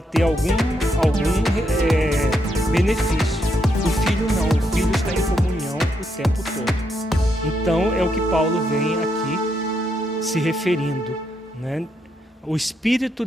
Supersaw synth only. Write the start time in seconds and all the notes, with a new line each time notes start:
0.16 G4
0.49 A4
0.81 A4
1.14 A4
1.46 F4
1.68 G4
1.90 A4
2.23 A4
2.55 A4
2.88 A4
3.20 G4
3.42 A4
3.64 G4
3.96 A4
4.29 A4
4.62 A4
4.94 F4
5.16 G4
7.12 A4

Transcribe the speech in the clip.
ter algum, algum é, benefício. O filho não, o filho está em comunhão o tempo todo. Então é o que Paulo vem aqui se referindo, né? o espírito